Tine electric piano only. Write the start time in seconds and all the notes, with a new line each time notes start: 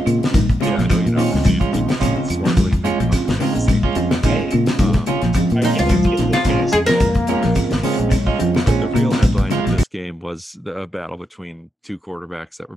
Already playing: G#3 C4 C#4 F4
0.90 G#3 C4 C#4 F4
1.15 G#3 C4 C#4 F4
1.71 G#3 C4 C#4 F4
1.99 G#3 C4 C#4 F4
3.10 G#3 C4 C#4 F4
3.40 G#3 C4 C#4 D#4
3.95 G#3 C4 C#4 F4
4.23 G#3 C4 C#4 F4
5.35 G#3 C4 C#4 F4
5.61 G#3 C4 C#4 F4
6.18 G#3 C4 C#4 F4
6.45 G#3 C4 C#4 F4
7.55 G#3 C4 C#4 F4
7.83 G#3 C4 C#4 G#4 C5
8.12 C#5
8.27 D#5
8.38 G#3 C4 C#4 F4 F5
8.67 G#3 C4 C#4 F4 G#5
8.82 G#5
8.94 A#5
9.78 G#3 C4 C#4 F4